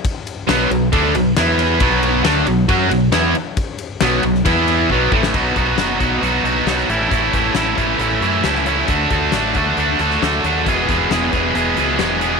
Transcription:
<<
  \new Staff \with { instrumentName = "Distorted electric guitar" } { \time 4/4 \key e \major \tempo 4 = 135 r4 <b, fis b>8 <b, fis>8 <d a d'>8 <b, fis>8 <e b e'>4 | <b, fis b>4 <d a d'>8 <b, fis>8 <fis cis' fis'>8 <b, fis>8 <e b e'>8 r8 | r4 <b, fis b>8 <b, fis>8 <e b e'>4 <b, fis b>8 <a, e a>8 | <b, fis b dis' fis'>8 <b, fis b dis' fis'>8 <b, fis b dis' fis'>8 <b, fis b dis' fis'>8 <b, fis b dis' fis'>8 <b, fis b dis' fis'>8 <b, fis b dis' fis'>8 <a, e a cis' e'>8 |
<a, e a cis' e'>8 <a, e a cis' e'>8 <a, e a cis' e'>8 <a, e a cis' e'>8 <a, e a cis' e'>8 <a, e a cis' e'>8 <a, e a cis' e'>8 <a, e a cis' e'>8 | <d a d' fis'>8 <d a d' fis'>8 <d a d' fis'>8 <d a d' fis'>8 <d a d' fis'>8 <d a d' fis'>8 <d a d' fis'>8 <d a d' fis'>8 | <e, b, e gis b gis'>8 <e, b, e gis b gis'>8 <e, b, e gis b gis'>8 <e, b, e gis b gis'>8 <e, b, e gis b gis'>8 <e, b, e gis b gis'>8 <e, b, e gis b gis'>8 <e, b, e gis b gis'>8 | }
  \new Staff \with { instrumentName = "Fingered electric bass" } { \clef bass \time 4/4 \key e \major r4 b,,8 b,,8 d,8 b,,8 e,4 | b,,4 d,8 b,,8 fis,8 b,,8 e,8 r8 | r4 b,,8 b,,8 e,4 b,,8 a,,8 | b,,8 b,,8 fis,,8 b,,8 b,,8 b,,8 b,,8 a,,8 |
a,,8 a,,8 a,,8 a,,8 a,,8 fis,8 cis,4 | d,8 d,8 a,,8 d,8 d,8 d,8 d,8 dis,8 | e,,8 e,,8 e,,8 e,,8 e,,8 cis,8 e,,4 | }
  \new DrumStaff \with { instrumentName = "Drums" } \drummode { \time 4/4 <bd cymr>8 cymr8 <cymr sn>8 cymr8 <bd cymr>8 cymr8 <cymr sn>8 cymr8 | <bd cymr>8 cymr8 <cymr sn>8 cymr8 <bd cymr>8 cymr8 <cymr sn>8 cymr8 | <bd cymr>8 cymr8 <cymr sn>8 cymr16 sn16 <bd cymr>8 cymr8 bd8 bd16 sn16 | <cymc bd>8 <hh bd>8 <hh sn>8 <hh bd>8 hh8 hh8 <hh sn>16 sn16 hh8 |
<hh bd>8 <hh bd>8 <hh sn>8 <hh bd>8 hh8 hh8 <hh sn>16 sn16 hh8 | <hh bd>8 <hh bd>8 <hh sn>8 <hh bd>8 hh8 hh16 sn16 <hh sn>8 hh8 | <hh bd>8 <hh bd>8 <hh sn>8 <hh bd>8 hh8 hh8 <hh sn>8 hh8 | }
>>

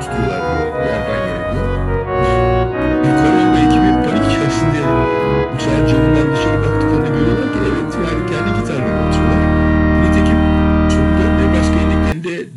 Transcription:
<<
  \new Staff \with { instrumentName = "Pipe organ" } { \time 4/4 \key bes \phrygian \tempo 4 = 80 << { f''4 ees''2 des''4 | dis''8 fis''4. e''4 b'4 | bes'2 d''4 d''8 f''8 | <ees g ees''>1 | } \\ { aes'8 ces''16 bes'16 ces''8 des''8 ees''16 ces''8 bes'16 ges'4 | dis'2 e'4 gis'4 | ees'4 f'8 ees'8 d'4 f'4 | g'1 | } >> }
  \new Staff \with { instrumentName = "Pipe organ" } { \clef bass \time 4/4 \key bes \phrygian << { r1 | des'16 b8 bes16 aes16 bes8 b16 des'8 ees'8 e'8 gis8 | bes8 ces'16 des'16 ees'8 des'16 ces'16 bes8 aes16 ees16 f16 ges16 aes16 bes16 | bes1 | } \\ { <ces, ces>8 <ees, ees>8 <des, des>16 <ces, ces>16 <bes,, bes,>16 <aes,, aes,>16 <ges,, ges,>4 <bes,, bes,>4 | <b,, b,>8 <des, des>8 <b,, b,>4 <gis,, gis,>8 <bes,, bes,>8 <b,, b,>8 <des, des>8 | <bes,, bes,>4 <aes,, aes,>4 <bes,, bes,>8 <ces, ces>8 <bes,, bes,>8 <aes,, aes,>8 | <ees,, ees,>1 | } >> }
>>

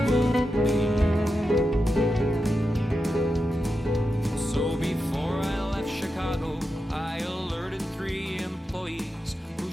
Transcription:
<<
  \new Staff \with { instrumentName = "Nylon-string guitar" } { \time 4/4 \key a \major \tempo 4 = 127 << { <cis' gis' b'>4 <cis' gis' b'>4. r8 <cis' gis' b'>8 r8 | <cis' gis' b'>8 <cis' gis' b'>4. <cis' gis' b'>8 <cis' gis' b'>4. | <cis' gis' b'>4 <cis' gis' b'>8 <cis' gis' b'>4. <cis' gis' b'>8 r8 | <d' a' b'>4 <d' a' b'>4 r8 <d' a' b'>4 <d' a' b'>8 |
<d' a' b'>8 r8 <d' a' b'>4. <d' a' b'>4. | } \\ { r2 e2 | a2 e2 | a2 e2 | e2 b,2 |
e2 b,2 | } >> }
  \new Staff \with { instrumentName = "Tenor saxophone" } { \time 4/4 \key a \major b8 b8 gis2~ gis8 r8 | r1 | r1 | r1 |
r1 | }
  \new Staff \with { instrumentName = "Upright bass" } { \clef bass \time 4/4 \key a \major a,,8 r8 a,,4 e,4. a,,8 | a,,4 a,,4 e,4. a,,8 | a,,4 a,,4 e,4. a,,8 | e,,4 e,,4 b,,4. e,,8 |
e,,4 e,,4 b,,4. e,,8 | }
>>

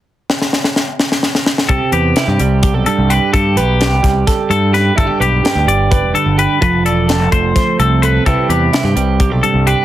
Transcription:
<<
  \new Staff \with { instrumentName = "Clean electric guitar" } { \time 7/8 \key c \major \tempo 4 = 128 r2. r8 | a'8 g'4 r4 a'8 b'8 | a'8 g'4 r4 a'8 b'8 | a'8 g'4 d''4 a'8 b'8 |
b'8 a'4 c''4 a'8 b'8 | a'8 g'4 r4 a'8 b'8 | }
  \new Staff \with { instrumentName = "Clean electric guitar" } { \time 7/8 \key c \major << { r2. r8 | g'8 b'8 e'16 g'8. g'16 a'8. g'8 | g'8 b'8 g'4 a'4 g'8 | e'16 g'16 b'8 g'4 b'4 g'8 |
a'8 d''8 a'4 c''4 a'8 | <g e' g' b'>8 b'8 e'16 g'8. g'16 a'8. g'8 | } \\ { r2. r8 | c4. g4 g,4 | r4. g4 g,4 | g,4. g4 d4 |
f4. a4 c4 | c4. g4 g,4 | } >> }
  \new Staff \with { instrumentName = "Fingered electric bass" } { \clef bass \time 7/8 \key c \major r2. r8 | c,16 r16 e,8 r16 g,16 c,8. b,,16 r16 c,8 r16 | g,8 b,,8. c,16 c,8 r8 g,4 | g,,16 r16 b,,8 r16 d,16 g,,8. e,,16 r16 g,,8 r16 |
f,,8 e,,8. f,,16 f,,8 r8 c,4 | c,16 r16 e,8 r16 g,16 c,8. b,,16 r16 c,8 r16 | }
  \new DrumStaff \with { instrumentName = "Drums" } \drummode { \time 7/8 r8 sn16 sn16 sn16 sn16 sn8 sn16 sn16 sn16 sn16 sn16 sn16 | <hh bd>8 hh8 <hh sn>8 hh8 <hh bd>8 hh8 hh8 | <hh bd>8 hh8 <hh sn>8 <hh bd sn>8 <hh bd sn>8 hh8 <hh sn>8 | <hh bd>8 hh8 <hh sn>8 hh8 <hh bd>8 hh8 hh8 |
<hh bd>8 hh8 <hh sn>8 <hh bd>8 <hh bd sn>8 hh8 hh8 | <hh bd>8 hh8 <hh sn>8 hh8 <hh bd>8 hh8 hh8 | }
>>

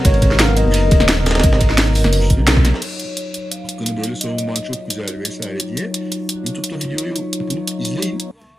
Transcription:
<<
  \new Staff \with { instrumentName = "Soft synth lead" } { \time 4/4 \key ees \minor \tempo 4 = 173 des''4 f''8 ees''2~ ees''8~ | ees''2. r4 | des''2 f''2 | ees''2.~ ees''8 r8 |
r1 | r1 | }
  \new Staff \with { instrumentName = "Analog synth pad" } { \time 4/4 \key ees \minor << { <ces' bes'>1~ | <ces' bes'>1 | <ees' des''>1~ | <ees' des''>1~ |
<ees' des''>1~ | <ees' des''>1 | } \\ { <ges ees'>1~ | <ges ees'>1 | <ges f'>1~ | <ges f'>1~ |
<ges f'>1~ | <ges f'>2.~ <ges f'>8 <b ais'>8 | } >> }
  \new Staff \with { instrumentName = "Analog synth bass" } { \clef bass \time 4/4 \key ees \minor aes,,4.~ aes,,16 ges,,8. ees,,4. | aes,,4.~ aes,,16 ges,,8. aes,,16 ces,4 r16 | r1 | r1 |
r1 | r1 | }
  \new DrumStaff \with { instrumentName = "Drums" } \drummode { \time 4/4 <hh bd cymr>16 cymr16 <hh bd cymr>16 sn16 <hh cymr sn>8 <hh cymr>8 <hh cymr>8 <hh bd cymr>16 sn16 <hh cymr sn>8 <hh cymr sn>32 <cymr sn>32 <cymr sn>32 <cymr sn>32 | <hh bd cymr>16 sn16 <hh bd cymr>16 sn16 <hh cymr sn>16 cymr16 <hho cymr>16 sn16 <hh hho>8 <hh bd>8 <hh cymr sn>16 <bd sn>16 <hh cymr sn>16 sn16 | <cymc hh>8 hh8 hh8 hh8 hh8 hh8 hh8 hh8 | hh8 hh8 hh8 hh8 hh8 hh8 hh8 hh8 |
hh8 hh8 hh8 hh8 hh8 hh8 hh8 hh8 | hh8 hh8 hh8 hh8 hh8 hh8 hh8 hh8 | }
>>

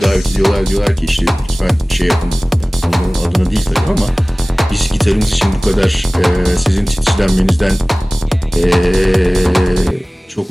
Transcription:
<<
  \new Staff \with { instrumentName = "Analog synth bass" } { \clef bass \time 4/4 \tempo 4 = 145 r16 f,,16 f,,16 f,,16 r16 f,,16 f,,16 f,,16 r16 f,,16 f,,16 f,,16 r16 f,,16 f,,16 f,,16 | r16 f,,16 f,,16 f,,16 r16 f,,16 f,,16 f,,16 r16 f,,16 f,,16 f,16 r16 f,,16 f,,16 f,16 | r16 f,,16 f,,16 f,,16 r16 f,,16 f,,16 f,,16 r16 f,,16 f,,16 f,,16 r16 f,,16 f,,16 f,,16 | r16 f,,16 f,,16 f,,16 r16 f,,16 f,,16 f,,16 r16 f,,16 f,,16 f,16 r16 f,,16 c,16 f,,16 |
r16 ees,,16 ees,,16 ees,,16 r16 ees,,16 ees,,16 ees,,16 r16 f,,16 f,,16 f,,16 r16 ees,,16 ees,,16 ees,,16 | r16 ees,,16 ees,,16 ees,,16 r16 ees,,16 ees,,16 ees,,16 r16 ees,,16 ees,,16 ees,16 r16 ees,,16 ees,,16 ees,16 | }
  \new DrumStaff \with { instrumentName = "Drums" } \drummode { \time 4/4 <cymc hh bd>16 hh16 hho16 hh16 <hc hh bd>16 hh16 hho16 hh16 <hh bd>16 hh16 hho16 hh16 <hc hh bd>16 hh16 hho16 hh16 | <hh bd>16 hh16 hho16 hh16 <hc hh bd>16 hh16 hho16 hh16 <hh bd>16 hh16 hho16 <hc hh>16 <hc hh bd>16 hh16 hho16 hh16 | <hh bd>16 hh16 hho16 hh16 <hc hh bd>16 hh16 hho16 hh16 <hh bd>16 hh16 hho16 hh16 <hc hh bd>16 hh16 hho16 hh16 | <hh bd>16 hh16 hho16 hh16 <hc hh bd>16 hh16 hho16 hh16 <hh bd>16 hh16 hho16 <hc hh>16 <hc hh bd>16 hh16 hho16 hh16 |
<hh bd>16 hh16 hho16 hh16 <hc hh bd>16 hh16 hho16 hh16 <hh bd>16 hh16 hho16 hh16 <hc hh bd>16 hh16 hho16 hh16 | <hh bd>16 hh16 hho16 hh16 <hc hh bd>16 hh16 hho16 hh16 <hh bd>16 hh16 hho16 <hc hh>16 <hc hh bd>16 hh16 hho16 hh16 | }
>>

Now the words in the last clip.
davet ediyorlar diyorlar ki işte lütfen şey yapın yani onların adına değil tabii ama biz gitarımız için bu kadar e, sizin titizlenmenizden e, çok